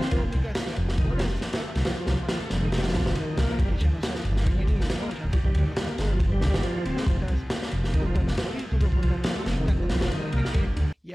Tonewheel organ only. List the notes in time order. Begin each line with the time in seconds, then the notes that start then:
Already playing: C4
0.11 F3
0.98 D#3
1.10 F3
1.54 A3
1.85 F3
1.97 F3
2.07 F3
2.29 F3
2.41 A3
2.62 D#3
2.84 F3
3.16 D#3
3.37 A#3
3.59 G3
4.46 F3
4.58 G3
5.01 A#3
5.33 G3
5.45 G3
5.55 G3
5.77 G3
5.88 A#3
6.10 F3
6.32 G3
6.64 F3
6.85 C4
7.07 F3
7.94 D#3
8.06 F3
8.49 A3
8.81 F3
8.93 F3
9.03 F3
9.24 F3
9.36 A3
9.58 D#3
9.80 F3
10.11 D#3
10.33 A#3
10.55 G3